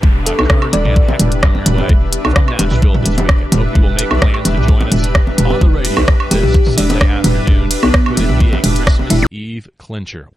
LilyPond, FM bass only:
\new Staff \with { instrumentName = "FM bass" } { \clef bass \time 4/4 \key e \minor \tempo 4 = 129 e,,8 r16 b,,16 r8 e,,16 b,,8 r16 e,,8. r16 e,,16 r16 | e,,8 r16 b,,16 r8 e,,16 b,,8 r16 e,,8. r16 e,,16 r16 | e,,8 r16 b,,16 r8 e,,16 b,,8 r16 e,,8. r16 e,,16 r16 | e,,8 r16 b,,16 r8 e,,16 b,,8 r16 e,,8. r16 e,,16 r16 |
e,,8 r16 b,,16 r8 e,,16 b,,8 r16 e,,8. r16 e,,16 r16 | }